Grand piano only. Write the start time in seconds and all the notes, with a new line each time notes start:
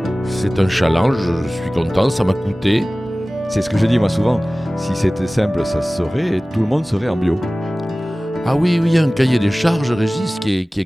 0.04 B1 F#2 B3 D4 A4
0.96 B3 D4 E4
1.88 B3 D4 A4
3.73 E2 B2 G3 D4 D#4
3.81 E4
4.65 G3 D4 E4
5.57 G3 D4 E4
7.42 A2 E3 A3 D4 E4
8.34 A3 D4 E4
9.26 A3 D4 E4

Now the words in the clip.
C'est un challenge, je suis content, ça m'a coûté. C'est ce que je dis moi souvent, si c'était simple, ça se serait et tout le monde serait en bio. Ah oui, oui, il y a un cahier des charges, Régis, qui est, qui est